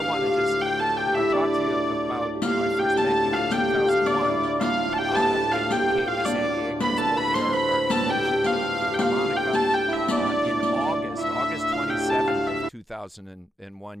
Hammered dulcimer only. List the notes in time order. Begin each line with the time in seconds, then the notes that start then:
Already playing: D4 F4 A4 B4
0.06 G4
0.26 F4
0.80 A4
0.99 G4
1.18 E4
1.35 D4
2.35 G4
2.42 F4
2.78 G4
2.96 A4
3.32 F4
3.51 G4
3.69 G4
3.86 F4
4.05 D4
4.29 E4
4.59 F4
4.78 F4
4.99 G4
5.12 B4
5.16 A4
5.34 G4
5.53 F4
5.71 G4
5.88 G4
6.07 F4
6.26 D4
6.80 B4
6.99 A4
7.17 B4
7.35 C5
7.48 C5
7.54 B4
7.90 A4
8.09 G4
8.27 G4
8.45 F4
8.81 G4
8.99 F4
9.35 G4
9.53 A4
9.88 E4
10.07 D4
11.10 F4
11.17 E4
11.71 F4
11.90 G4
12.07 A4
12.26 F4
12.62 E4